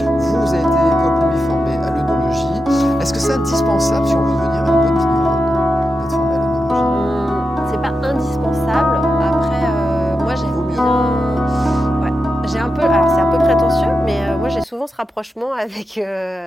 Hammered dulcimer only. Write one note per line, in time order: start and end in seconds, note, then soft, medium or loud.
0.00 2.19 B3 medium
0.00 2.48 C#4 medium
0.00 2.24 G#4 medium
0.06 0.63 E4 medium
0.34 0.91 F#4 soft
0.64 1.20 E4 medium
0.92 1.50 F#4 medium
1.21 2.07 E4 medium
1.50 4.38 F#4 medium
2.08 3.52 E4 medium
2.66 6.52 C#4 medium
3.23 6.26 G#4 medium
3.52 4.09 E4 medium
4.10 4.67 E4 medium
4.38 4.95 F#4 medium
4.67 5.25 E4 medium
4.96 5.54 F#4 medium
5.25 6.12 E4 medium
5.55 7.27 F#4 medium
6.12 7.63 E4 medium
6.70 10.77 B3 medium
7.28 10.53 F#4 medium
7.57 8.15 D#4 medium
8.15 8.50 D#4 medium
8.44 8.79 E4 soft
8.73 9.09 D#4 medium
9.03 9.38 E4 medium
9.32 9.67 D#4 medium
9.61 10.25 E4 medium
10.19 11.65 D#4 medium
10.78 14.64 B3 medium
11.37 12.52 F#4 medium
11.65 12.24 D#4 medium
12.24 12.88 D#4 medium
12.52 13.10 F#4 medium
12.82 13.40 E4 medium
13.11 13.69 F#4 medium
13.40 14.27 E4 medium
13.69 14.64 F#4 medium
14.27 14.64 E4 soft